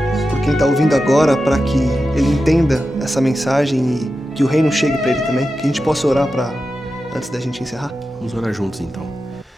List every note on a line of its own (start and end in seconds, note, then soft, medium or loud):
0.00 0.60 G#1 medium
0.00 1.52 G#2 medium
0.00 0.11 F#4 medium
0.00 1.53 F#4 loud
0.00 0.28 B4 medium
0.00 0.47 B4 medium
0.00 0.48 G#5 medium
0.11 0.81 G#3 medium
0.11 0.29 D#4 medium
0.29 1.52 F#4 soft
0.46 1.48 B4 medium
0.46 1.34 C#5 medium
0.46 0.83 F#5 medium
0.82 1.53 G#3 medium
0.82 1.18 D#5 medium
1.17 1.52 B3 medium
1.17 2.90 C#5 medium
1.52 2.72 C#2 medium
1.52 3.62 C#3 medium
1.52 2.21 G#3 medium
1.52 3.28 B3 medium
1.52 3.28 E4 medium
1.52 2.22 E4 medium
1.52 1.87 B4 medium
1.88 2.57 B4 medium
2.22 2.92 G#3 medium
2.22 3.60 E4 medium
2.57 2.75 G#4 medium
2.75 3.64 B4 medium
2.93 3.60 G#3 medium
3.29 3.64 B3 soft
3.64 5.76 C#3 medium
3.64 3.98 G#3 soft
3.64 4.36 C#4 soft
3.64 5.42 E4 soft
3.64 5.78 G#4 soft
4.00 4.69 G#3 soft
4.34 5.05 C#4 soft
4.34 5.72 E5 medium
4.70 5.72 G#3 soft
5.06 5.73 C#4 soft
5.43 5.73 E4 soft
5.77 7.85 B2 soft
5.77 6.43 C#5 medium
6.13 6.83 F#3 soft
6.48 7.19 D#4 soft
6.48 7.50 B4 medium
6.84 8.23 F#3 soft
7.20 7.86 D#4 soft
7.55 7.86 F#4 soft
7.89 9.42 B2 medium
8.24 8.94 F#3 soft
8.60 9.31 D#4 soft
8.95 9.42 F#3 soft
9.32 9.42 D#4 soft